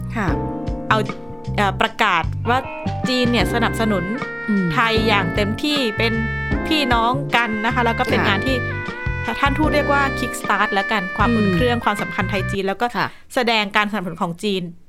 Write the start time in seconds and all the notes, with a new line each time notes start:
Already playing: B1 D3 D#3 A#3 C4 G4
0.27 C2 D#3 A#3 C4 D4 A4, kick, closed hi-hat
0.67 muted fingered electric bass stroke, kick, closed hi-hat
0.90 C3
1.06 cross-stick, closed hi-hat
1.30 muted fingered electric bass stroke
1.45 C2, closed hi-hat
1.85 closed hi-hat
2.24 G1, kick, closed hi-hat
2.45 F4 A#4
2.63 D#4 A4, muted fingered electric bass stroke
2.85 G1 D4 G4, snare
3.04 D5, snare
3.24 B1, snare
3.39 C2 D#3 A#3 C4 D4 C5, kick, closed hi-hat
3.43 F#4
3.49 G4
3.79 closed hi-hat
4.15 A4, closed hi-hat
4.21 A#4, cross-stick
4.57 closed hi-hat
4.81 A4
4.95 A1 G3 A#3 C#4 E4 A4, kick, closed hi-hat
5.35 G1, kick, closed hi-hat
5.70 G#4, closed hi-hat
5.76 A4, cross-stick
5.97 A#1
6.13 C#2, closed hi-hat
6.51 D2 G#3 C4 D4 E4 G#4, kick, closed hi-hat
6.55 C5
6.60 F4
6.90 muted fingered electric bass stroke, kick, closed hi-hat
7.14 D3
7.30 C5, cross-stick, closed hi-hat
7.53 muted fingered electric bass stroke
7.68 D2, closed hi-hat
8.06 G1 A3 B3 D4 F4 G4, closed hi-hat
8.11 D5
8.47 G1, kick, closed hi-hat
8.71 B4
8.85 B4, muted fingered electric bass stroke, cross-stick, closed hi-hat
9.06 F1, kick
9.25 closed hi-hat
9.46 B1, kick
9.62 C2 A#3 C4 D#4, kick, closed hi-hat
9.66 F#4 D5
9.73 G4
10.01 closed hi-hat
10.40 cross-stick, closed hi-hat
10.45 D5
10.79 closed hi-hat
11.19 A1 D#5, kick, closed hi-hat
11.58 G1, kick, closed hi-hat
11.83 C5
11.96 cross-stick, closed hi-hat
12.21 A#1
12.36 B1 D5, closed hi-hat